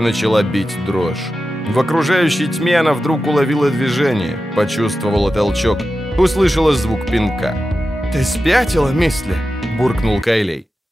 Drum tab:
SD |----------------|----------------|----o-------o---|----o-------o---|
FT |----------------|----------------|o--o--o-o------o|o--o--o-o------o|
BD |----------------|----------------|o-----o-o-------|o-----o-o-----o-|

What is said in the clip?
начала бить дрожь. В окружающей тьме она вдруг уловила движение, почувствовала толчок, услышала звук пинка. «Ты спятила, мисли?»— буркнул Кайлей.